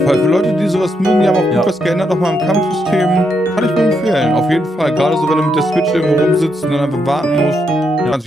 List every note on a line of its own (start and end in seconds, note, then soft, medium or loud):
0.00 0.11 D#3 medium
0.00 0.13 C#4 medium
0.00 0.11 D#4 medium
0.00 0.13 F#4 medium
0.00 0.12 A#4 medium
0.00 0.12 C#5 medium
0.00 0.11 D#5 medium
0.14 0.38 F#3 medium
0.14 0.42 D#4 medium
0.14 0.39 F#4 medium
0.14 0.42 F#4 medium
0.14 0.42 A#4 medium
0.14 0.39 A#4 medium
0.14 0.42 D#5 medium
0.43 0.68 D#3 medium
0.43 0.68 D#4 medium
0.43 0.68 D#5 medium
0.74 0.99 F#3 medium
0.74 0.99 F#4 medium
0.74 0.99 G#4 medium
1.04 1.17 F#3 medium
1.04 1.17 F#4 medium
1.04 1.33 F#4 medium
1.04 1.17 G#4 medium
1.04 1.33 B4 medium
1.04 1.33 D#5 medium
1.04 1.33 F#5 medium
1.20 1.32 D#3 medium
1.20 1.32 D#4 medium
1.20 1.32 D#5 medium
1.34 1.47 D#3 medium
1.34 1.47 D#4 medium
1.34 1.63 G#4 medium
1.34 1.63 B4 medium
1.34 1.63 D#5 medium
1.34 1.47 D#5 medium
1.34 1.63 G#5 medium
1.50 1.75 F#3 medium
1.50 1.75 F#4 medium
1.50 1.75 G#4 medium
1.81 2.05 D#3 medium
1.81 2.05 D#4 medium
1.81 2.05 D#5 medium
2.11 2.35 F#3 medium
2.11 2.35 F#4 medium
2.11 2.35 G#4 medium
2.25 2.40 F5 medium
2.40 2.53 D#3 medium
2.40 2.53 D#4 medium
2.40 2.55 D#5 medium
2.40 2.53 D#5 medium
2.55 2.81 F#3 medium
2.55 2.80 F#4 medium
2.55 2.81 G#4 medium
2.55 2.70 G#5 loud
2.71 2.85 G5 medium
2.85 3.11 D#3 medium
2.85 3.11 D#4 medium
2.85 3.11 D#5 medium
2.85 3.00 F5 medium
3.00 3.15 F#5 medium
3.15 3.41 F#3 medium
3.15 3.41 F#4 medium
3.15 3.41 A#4 medium
3.15 3.30 D#5 medium
3.31 3.45 A#4 medium
3.46 3.59 F#3 medium
3.46 3.60 F#4 medium
3.46 3.59 F#4 medium
3.46 3.59 A#4 medium
3.61 3.74 D#3 medium
3.61 3.74 D#4 medium
3.61 3.76 F4 medium
3.61 3.74 D#5 medium
3.76 3.88 D#3 medium
3.76 3.89 D#4 medium
3.76 3.91 A#4 medium
3.76 3.89 D#5 medium
3.91 4.16 F#3 medium
3.91 4.16 F#4 medium
3.91 4.17 A#4 medium
3.91 4.06 C#5 medium
4.07 4.21 F5 medium
4.21 4.46 D#3 medium
4.21 4.46 D#4 medium
4.21 4.46 D#5 medium
4.21 4.49 F#5 medium
4.52 4.77 F#3 medium
4.52 4.77 F#4 medium
4.52 4.77 A#4 medium
4.82 4.95 D#3 medium
4.82 4.95 D#4 medium
4.82 4.95 D#5 medium
4.96 5.21 F#3 medium
4.96 5.21 F#4 medium
4.96 5.22 A#4 medium
4.96 5.12 F5 medium
5.12 5.27 A#5 medium
5.27 5.52 D#3 medium
5.27 5.52 D#4 medium
5.27 5.52 D#5 medium
5.27 5.42 C#6 medium
5.42 5.57 B5 medium
5.57 5.82 F#3 medium
5.57 5.82 F#4 medium
5.57 5.82 A4 medium
5.57 5.72 F#5 medium
5.72 5.87 D#5 medium
5.87 5.99 F#3 medium
5.87 5.99 F#4 medium
5.87 6.00 A4 medium
5.87 6.02 B4 medium
6.03 6.15 D#3 medium
6.03 6.15 D#4 medium
6.03 6.17 A4 medium
6.03 6.15 D#5 medium
6.17 6.30 D#3 medium
6.17 6.30 D#4 medium
6.17 6.27 F#4 medium
6.17 6.30 D#5 medium
6.33 6.58 F#3 medium
6.33 6.58 F#4 medium
6.33 6.58 A4 medium
6.62 6.87 D3 medium
6.62 6.88 D4 medium
6.62 6.88 D5 medium
6.93 7.18 F3 medium
6.93 7.18 F4 medium
6.93 7.18 G#4 medium
7.23 7.35 D3 medium
7.23 7.36 D4 medium
7.23 7.36 D5 medium
7.23 7.38 D5 medium
7.38 7.63 F3 medium
7.38 7.63 F4 medium
7.38 7.63 G#4 medium
7.38 7.53 D#5 medium
7.53 7.68 F5 medium
7.68 7.93 D#3 medium
7.68 7.93 D#4 medium
7.68 7.93 D#5 medium
7.68 7.83 G#5 loud
7.82 7.98 F#5 medium
7.98 8.12 F#3 medium
7.98 8.12 F#4 medium
7.98 8.12 A#4 medium